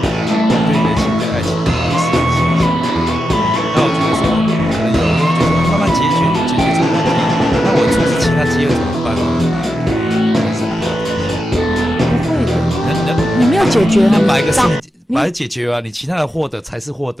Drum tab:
CC |--------------|x-------------|--------------|x-------------|
HH |x-x-x-x-x-x-x-|--x-x-x-x-x-x-|x-x-x-x-x-x-x-|--x-x-x-x-x-x-|
SD |--o-o---o-----|--o-o-----o---|--o-o-o-------|----o---------|
BD |o-------o-----|o-------o-----|o-------o-----|o-------o-----|

CC |--------------|--------------|--------------|--------------|
HH |x-------------|x-x-x-x-x-x-x-|x-x-x-x-x-x-x-|x-x-x-x-x-x-x-|
SD |--oooooooooooo|--o-o---------|----o---o-----|--o-o---o-----|
BD |o-------o-----|o-------------|o-------------|o-------------|

CC |--------------|
HH |x-x-x-x-x-x-x-|
SD |----o---------|
BD |o-------------|